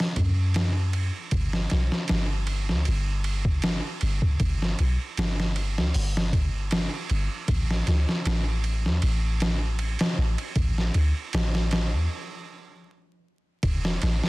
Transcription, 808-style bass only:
0.17 F#2
1.32 G1
1.72 B1
2.10 G1
2.70 D2
2.88 G1
4.02 G1
4.40 G1
4.80 B1
5.18 G1
5.77 D2
5.95 G1
7.11 G1
7.48 A1
7.87 D2
8.26 A1
8.86 E2
9.03 A1
10.18 A1
10.56 A1
10.95 D2
11.34 A1
11.92 E2
13.63 E1
14.03 A1

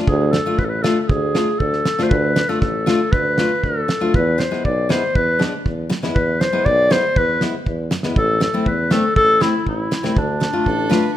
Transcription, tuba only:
0.07 D2
0.59 A1
1.10 D2
1.60 D2
1.99 D2
2.11 D2
2.62 A1
3.13 D2
3.64 D2
4.02 D2
4.14 E2
4.65 B1
5.16 E2
5.66 E2
6.04 E2
6.16 E2
6.66 B1
7.17 E2
7.67 E2
8.04 E2
8.17 A1
8.66 E2
9.16 A1
9.67 A1
10.04 C2
10.17 D2
10.67 A1

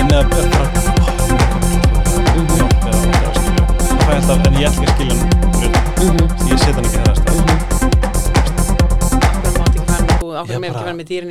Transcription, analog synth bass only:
0.21 F1
0.32 D#1
0.42 F1
0.75 F1
0.86 F1
1.19 F1
1.29 F1
1.62 F1
1.73 F1
1.95 F1
2.06 F1
2.16 F1
2.49 F1
2.60 F1
2.92 F1
3.03 F1
3.36 F1
3.47 F1
3.69 F1
3.79 D#1
3.90 F1
4.23 F1
4.34 F1
4.66 A#1
4.77 A#1
5.10 F1
5.21 F1
5.42 F1
5.53 F1
5.64 F1
5.97 F1
6.08 F1
6.40 F1
6.51 F1
6.84 F1
6.95 F1
7.16 F1
7.27 D#1
7.38 F1
7.71 F1
7.82 F1
8.14 F1
8.25 F1
8.58 F1
8.69 F1
8.90 F1
9.01 F1
9.12 F1
9.45 F1
9.56 F1
9.88 F1
9.99 F1

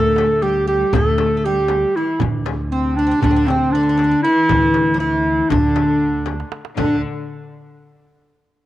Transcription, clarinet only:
Already playing: A4
0.43 G4
0.68 G4
0.95 A4
1.38 A4
1.45 G4
1.96 E4
2.70 C4
2.96 D4
3.22 D4
3.46 C4
3.72 D4
4.23 E4
4.98 E4
5.49 D4
6.78 D4

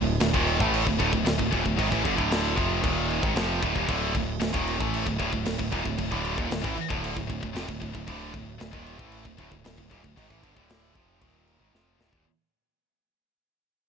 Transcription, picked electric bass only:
Already playing: D1
0.20 D1
0.34 D#1
0.60 A1
0.87 D1
1.00 D1
1.13 D1
1.25 D1
1.39 D1
1.53 D#1
1.66 D1
1.79 G#1
1.92 A1
2.05 G1
2.18 D1
2.58 F1
2.84 D#1
3.23 G#1
3.36 F1
3.62 D1
3.75 D#1
3.88 D1
4.15 D1
4.40 D1
4.54 D#1
4.81 A1
5.07 D1
5.20 D1
5.33 D1
5.46 D1
5.59 D1
5.72 D#1
5.85 D1
5.99 D1
6.12 D1
6.38 D#1
6.50 D1
6.64 A1
6.77 muted picked electric bass stroke
6.91 D1
7.17 D1
7.29 D1
7.43 D1
7.55 F1
7.69 D1
7.82 D1
7.95 D1
8.08 D1
8.34 D1
8.61 D1
8.73 D#1
8.99 A1
9.25 D1
9.39 D1
9.52 D1
9.66 D1
9.78 D1
9.91 D#1
10.05 D1
10.17 G#1
10.30 A1
10.43 G1
10.56 D1
10.95 F1
11.22 D#1
11.60 G#1
11.73 F1
11.99 D1
12.13 D#1

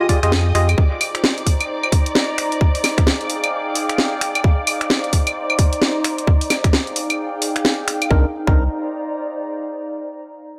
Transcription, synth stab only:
0.00 F4 G4 G#4 D#5
0.09 F4 G4 G#4 D5
0.23 F4 G4 G#4 D#5
0.55 F4 G4 G#4 D#5
8.11 C4 D4 D#4 A#4
8.47 C4 D4 D#4 A#4

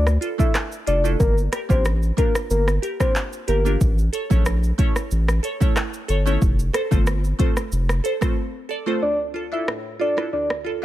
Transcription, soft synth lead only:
0.39 E5
0.87 D5
1.20 A#4
1.70 C5
2.18 A#4
2.50 A#4
3.00 C5
3.48 A#4
9.02 D5
9.52 E5
10.01 D5
10.33 D5

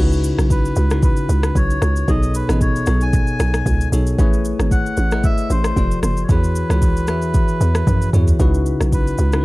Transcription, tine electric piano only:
Already playing: C#3 C#4
0.00 D#4 E4 F#4 B4
0.91 C#3 C#4 D#4 E4 F#4 B4
2.08 B2 B3 D#4 G#4 A4 C#5
2.49 B2 B3 D#4 G#4 A4 D#5
2.87 B2 B3 D#4 G#4 A4 C#5
3.92 B2 B3 D#4 G#4 A4 C#5
4.19 A3 E4 G#4 B4 C#5
5.12 A3 E4 G#4 B4 D#5
5.77 F3 F4 G4 A4 D5
6.29 E3 E4 F#4 G#4 C#5
6.70 E3 E4 F#4 G#4 C#5
7.08 E3 E4 F#4 G#4 E5
8.13 E3 E4 F#4 G#4 C#5
8.40 C#3 C#4 D#4 E4 F#4 B4
9.33 C#3 C#4 D#4 E4 F#4 A#4
9.41 B4

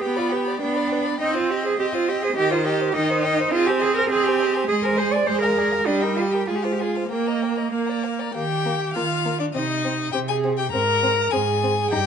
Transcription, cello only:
0.01 G4
0.18 F4
0.32 G4
0.61 D4
1.20 D#4
1.36 F4
1.50 G4
1.65 G#4
1.79 G4
1.95 F4
2.08 G4
2.23 G#4
2.36 G4
2.51 F4
2.65 G4
2.94 D#4
3.52 F4
3.67 G4
3.81 G#4
3.96 A#4
4.10 G#4
4.25 G4
4.68 G#4
4.84 A#4
4.98 C5
5.13 D5
5.27 C5
5.42 A#4
5.87 D4
6.02 D#4
6.16 F4
6.32 G4
6.47 F4
6.55 G4
6.64 F4
6.72 G4
6.81 F4
7.10 A#3
8.35 D#3
8.95 D#3
9.54 C3
10.13 C3
10.73 G#2
11.32 G#2
11.92 G2

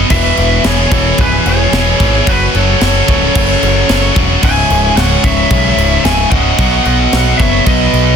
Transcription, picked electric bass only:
0.11 E1
0.38 E1
0.65 E1
0.91 E1
1.19 C#1
1.46 E1
1.73 E1
2.00 G#1
2.27 F#1
2.55 F#1
2.81 F#1
3.09 C#1
3.35 F#1
3.63 F#1
3.90 F#1
4.16 E1
4.43 C#1
4.70 C#1
4.96 C#1
5.24 C#1
5.51 B1
5.77 C#1
6.04 C#1
6.32 C#1
6.59 B1
6.86 B1
7.13 B1
7.40 F#1
7.66 B1
7.93 B1

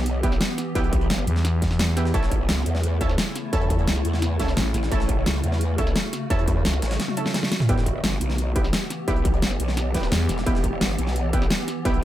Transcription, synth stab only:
Already playing: B3 E4 G4
0.23 B3 E4 G4
0.75 B3 E4 G4
1.97 B3 E4 G4
2.14 C#4 E4 A4
3.01 C#4 E4 A4
3.53 C#4 E4 A4
4.40 C#4 E4 A4
4.92 C#4 E4 A4
5.78 C#4 E4 A4
6.30 C#4 E4 A4
7.17 C#4 E4 A4
7.69 B3 E4 G4
8.56 B3 E4 G4
9.08 B3 E4 G4
9.94 B3 E4 G4
10.46 B3 E4 G4
11.33 B3 E4 G4
11.85 B3 E4 G4

